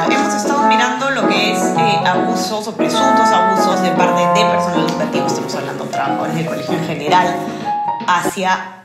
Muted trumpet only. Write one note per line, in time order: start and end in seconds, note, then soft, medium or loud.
0.06 0.45 G#4 loud
0.59 0.95 A4 loud
1.22 1.34 G#4 medium
1.33 1.38 F4 medium
1.33 1.75 F#4 medium
1.76 2.03 E4 medium
2.01 2.48 F#4 medium
2.94 3.60 A4 loud
3.58 3.74 G#4 medium
3.73 3.97 F#4 medium
3.99 5.10 F4 medium